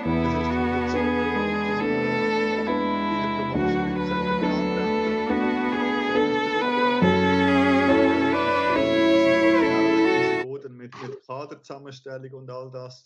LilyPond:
<<
  \new Staff \with { instrumentName = "Violin" } { \time 4/4 \key b \dorian \tempo 4 = 69 e'8 fis'8 gis'4 a'4 e'4 | fis'8 b'8 a'4 fis'8 gis'8 a'8 b'8 | a'8 gis'8 a'8 b'8 cis''4 a'4 | }
  \new Staff \with { instrumentName = "String section" } { \time 4/4 \key b \dorian <b d' b'>1 | <a d' b'>1 | <a e' cis''>1 | }
  \new Staff \with { instrumentName = "Upright piano" } { \time 4/4 \key b \dorian e,4 <b d' b'>4 <b d' a'>4 <b d' b'>4 | d,4 <b d' a'>4 <a b d'>4 <b d' a'>4 | fis,4 <e' a' cis''>4 <cis' e' a'>4 <cis' e' a'>4 | }
  \new Staff \with { instrumentName = "Cello" } { \time 4/4 \key b \dorian b4. gis8 a4 gis4 | fis4. a8 b4 r8 b8 | cis'4. d'8 e'4. fis'8 | }
>>